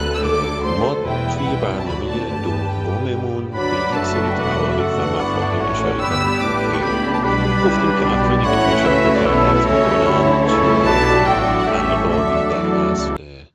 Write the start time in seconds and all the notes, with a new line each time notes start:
Already playing: D2 A4 B4 F#6
0.02 A3
0.13 C4 E6
0.23 A3 A4 D6
0.33 F#3
0.43 D3
0.53 F#3
0.63 A3 C5 C6
0.74 C4
0.84 A3
0.93 F#3
1.04 E1 E2 E3 E4 B4 G5
1.14 G3
1.25 B3
1.35 G3 F#5
1.45 C2 C3 G5
1.56 E3
1.65 G3
1.76 C4 A5
1.86 D2 D3 F#4 D5 B5
1.97 F#3
2.07 A3 A5
2.17 C4
2.28 G1 G2 D3 G4 B4 A5
2.40 G3
2.49 B3
2.59 G3
2.69 D3 G5
2.79 G3
2.91 B3
3.02 G3
3.12 D3
3.22 G3
3.32 B3
3.44 G3
3.54 D2 F#3 D4 F#4 B4 D5 B5 D6
3.75 G3
3.95 F#1 F#2 F#3 A3 D4 F#4 A4 A5 E6
4.27 G5
4.36 E1 E2 F#3 D4 B4 F#5 D6
4.69 E5
4.77 F#1 F#2 A3 D4 F#4 A4 F#5 C#6
4.99 B3
5.19 G1 G2 B3 D4 E4 D5
5.39 D4 E4
5.60 A1 A2 A3 C#4 F#4 C#5
5.79 A3 D5
6.00 G1 G2 G3 B3 D4 G4 B4 D5 B5 E6
6.22 B3 B5
6.42 A1 A2 A3 B3 D4 B4 B5 D6
6.73 C#6
6.81 C#2 C#3 B3 D4 E4 G4 B4 B5 D6
7.14 A5
7.23 B1 B2 G3 D4 G4 B4 D5 B5 D6
7.44 G3 B4
7.63 C#2 C#3 E4 B4
7.84 D4
8.04 B1 B2 D4 G4 D5 B5
8.25 E4
8.44 A1 A2 A3 C#4 F#4 C#5 F#5 C#6
8.65 E4 B4
8.84 C#2 C#3 A3 B3 C#4 E4 F#4 C#5 E5 E6
9.16 D5
9.25 B1 B2 A3 B3 C#4 E4 A4 C#5
9.55 B4
9.63 C#2 C#3 A3 C#4 F#4 A4 C#5
9.68 A3 C#4
9.85 G3
10.05 D2 D3 F#3 G3 E4
10.25 E3 F#3
10.45 C#2 C#3 E3 A3 E4 A4 C#5 E6
10.65 G3
10.85 B1 B2 F#3 D4 F#4 B4 D5 A5 D6
11.06 F#3 G3
11.26 A1 A2 F#3 A3 B3 D4 F#4 A4 D5 G5 D6
11.58 F#5
11.67 A1 A2 G3 A3 C#4 G4 A4 E5 C#6
11.90 A4
12.10 D2 D3 F#3 A3 D4 F#4 A4 E5 D6
12.52 E2 E3 F#3 A3 F#4 A4 D5 D6
12.95 C#2 C#3 E3